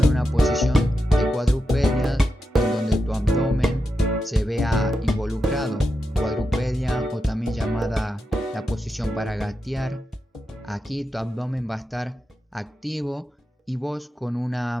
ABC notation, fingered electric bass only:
X:1
M:4/4
L:1/16
Q:"Swing 16ths" 1/4=83
K:Dlyd
V:1 name="Fingered electric bass" clef=bass
D,,3 B,,, A,,,3 z2 B,,, A,,,2 z4 | A,,,3 G,,, A,,,3 z2 C,, B,,,2 A,,,3 z | D,,3 B,,, A,,,3 z2 B,,, A,,,2 z4 | A,,,3 G,,, A,,,3 z2 C,, B,,,2 A,,,3 z |
D,,3 B,,, A,,,3 z2 B,,, A,,,2 z4 |]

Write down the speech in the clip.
en una posición de cuadrupedia en donde tu abdomen se vea involucrado. Cuadrupedia o también llamada la posición para gatear. Aquí tu abdomen va a estar activo y vos con una